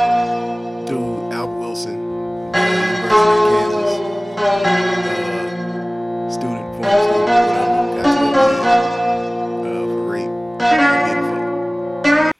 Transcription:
Already playing: A#2 F3 A#3
2.54 F3
3.10 G#3
3.85 G3
4.37 G3
4.64 F3
5.49 A#2 F3
6.83 G3
6.95 G#3
7.27 A#3
8.04 C#4
8.34 C4
8.63 A#3
10.60 A#3
10.71 D#4
10.78 C#4
12.04 D#4

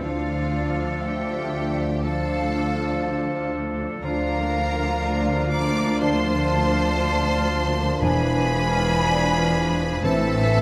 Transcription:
Already playing: A4
0.01 D2 D3 F3 D4 F4 A4 D5 F5
0.37 D4
0.70 F4
1.03 G4 A4 E5 G5
1.37 F4
1.71 D4
2.03 F3 A3 D4 A4 F5 A5
2.36 D4
2.69 F4
3.03 A4
3.37 F4
3.70 D4
4.02 D2 D3 F3 D4 F4 A#4 F5 A#5
4.37 A#3
4.70 F4
5.03 D5
5.36 F4
5.51 D5 A#5 D6
5.68 A#3
6.00 D3 F3 D4 C5 A5 C6
6.34 D4
6.66 F4
7.00 D5
7.34 F4
7.68 A#3
8.01 E1 E2 E3 F3 D4 G#4 B4 G#5 B5
8.36 G#3
8.71 F4
9.04 D5
9.38 F4
9.71 G#3
10.03 A1 A2 E3 C4 A4 E5 A5
10.38 A3

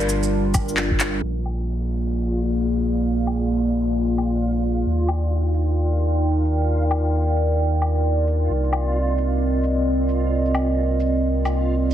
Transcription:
Already playing: G1 G3 D4 F4 A#4
0.00 shaker
0.09 cabasa, shaker
0.23 shaker
0.54 kick, cabasa, low woodblock, shaker
0.69 cabasa
0.77 clap
0.91 kick
1.00 clap, cabasa, shaker
1.22 A#1 A#3 F4 G#4 D5, downlifter
1.45 low woodblock, shaker
1.91 shaker
2.36 shaker
2.81 shaker
3.18 shaker
3.27 low woodblock, shaker
3.72 shaker
4.18 low woodblock, shaker
4.63 shaker
4.86 D#2 D#4 A#4 G5
5.00 shaker
5.08 low woodblock, shaker
5.54 shaker
5.99 shaker
6.45 shaker
6.82 shaker
6.91 low woodblock, shaker
7.28 shaker
7.36 shaker
7.82 low woodblock, shaker
8.27 shaker
8.49 C2 C4 D#5
8.64 shaker
8.73 low woodblock, shaker
9.18 shaker
9.63 shaker
10.09 shaker
10.45 shaker
10.55 low woodblock, shaker
11.00 shaker
11.45 low woodblock, shaker

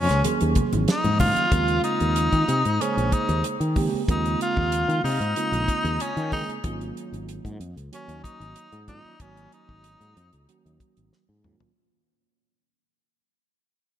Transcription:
Already playing: C#4
0.09 C#2, snare, closed hi-hat
0.24 D#3 F#3 A#3 C#4 G#4, closed hi-hat, high conga
0.41 D#2, closed hi-hat
0.55 kick, closed hi-hat, low conga
0.73 G#1, closed hi-hat, high conga
0.88 D#4, snare, closed hi-hat
1.04 G#2, closed hi-hat, high conga
1.19 D#3 F#3 A#3 C#4 F4, kick, open hi-hat, high conga, low conga
1.36 muted fretless electric bass stroke, closed hi-hat
1.52 D#2 C#3 G#3 A#3 C4 F4, kick, closed hi-hat
1.68 closed hi-hat
1.84 D#4, closed hi-hat
2.00 D#2, closed hi-hat
2.16 closed hi-hat
2.32 D#3, kick, closed hi-hat
2.48 C3, closed hi-hat
2.65 G#2, closed hi-hat
2.81 C#3 G#3 A#3 C#4 G#4 C5, closed hi-hat
2.97 A#1, closed hi-hat
3.12 D#4, kick, closed hi-hat
3.29 D#2, closed hi-hat
3.44 closed hi-hat
3.60 D#3, closed hi-hat
3.76 C#3 G#3 A#3 C4 G4, kick, open hi-hat
3.94 muted fretless electric bass stroke
4.08 D#2 C#3 G#3 A#3 C4 D#4 F4, kick, closed hi-hat
4.25 closed hi-hat
4.41 F4, closed hi-hat
4.57 D#2, kick
4.72 closed hi-hat
4.88 D#3, closed hi-hat
5.04 C3 D#4, open hi-hat
5.20 G#2, closed hi-hat
5.36 C#3 G#3 A#3 C4 F4, closed hi-hat
5.52 A#1, closed hi-hat
5.68 kick, closed hi-hat
5.84 D#2, closed hi-hat
6.00 C#4, closed hi-hat
6.17 D#3, closed hi-hat
6.32 C#3 G#3 A#3 C4 D#4 G#4, kick, open hi-hat
6.48 muted fretless electric bass stroke, closed hi-hat
6.64 G#1 D#3 F#3 A#3 C#4 F4, kick, closed hi-hat
6.81 closed hi-hat
6.97 closed hi-hat
7.12 G#1, closed hi-hat
7.29 closed hi-hat
7.45 G#2, kick, closed hi-hat
7.60 F2, closed hi-hat
7.76 C#2, closed hi-hat
7.92 D#3 F#3 A#3 C#4 F#4, closed hi-hat
8.08 D#2, closed hi-hat
8.24 D#4, kick, closed hi-hat
8.40 G#1, closed hi-hat
8.56 closed hi-hat
8.72 G#2, closed hi-hat
8.88 D#3 F#3 A#3 C#4 D#4 F4, kick, closed hi-hat
9.05 muted fretless electric bass stroke
9.20 G#1 D#3 F#3 A#3 C#4 F#4, kick, closed hi-hat
9.37 closed hi-hat
9.52 D#4, closed hi-hat
9.69 G#1, kick
9.84 closed hi-hat
10.01 G#2, closed hi-hat
10.17 F2, closed hi-hat
10.33 C#2, closed hi-hat
10.49 D#3 F#3 A#3 C#4 F#4, closed hi-hat
10.66 D#2, closed hi-hat
10.80 kick, closed hi-hat
10.97 G#1, closed hi-hat
11.13 snare
11.29 G#2
11.44 D#3 F#3 A#3 C#4 F4, mid tom
11.60 floor tom

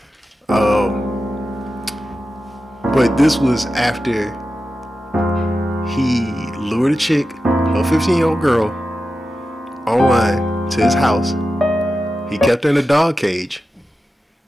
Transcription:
0.49 C2 G#3 C4 F4
2.84 C2 A#3 C#4 E4
5.14 F2 G#3 C4 F4
7.45 F2 A#3 C4 E4
9.99 F2 G#3 C4 F4 G5
10.81 F2 G#3 C4 F4 F5
11.61 D#5
12.41 F2 A#3 C#4 G4 C#5

